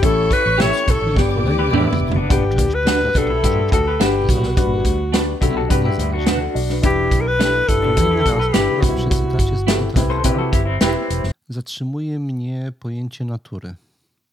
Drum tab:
HH |x-----x-----x-----x-----------------------------|x-----x-----x-----x-----x-----x-----x-----x-----|x-----x-----x-----x-----x-----x-----x-----o-----|x-----x-----x-----x-----x-----x-----x-----x-----|
SD |------------o-----------o-----------------------|------------o-----------------------o--------o--|------------o-----------------------o--------o--|------------o-----------------------o-----------|
T2 |------------------------------------o-----------|------------------------------------------------|------------------------------------------------|------------------------------------------------|
FT |----------------------------------------o---o---|------------------------------------------------|------------------------------------------------|------------------------------------------------|
BD |o-----o-----------o-----o-----------------------|o-----o-----------o-----o-----o-----------o-----|o-----o-----------o-----o-----------------------|o-----o-----------o-----o-----o-----------o-----|

HH |x-----x-----x-----x-----x-----x-----x-----x-----|
SD |------------o-----o-----------------o--------o--|
T2 |------------------------------------------------|
FT |------------------------------------------------|
BD |o-----o-----------o-----o-----o-----------------|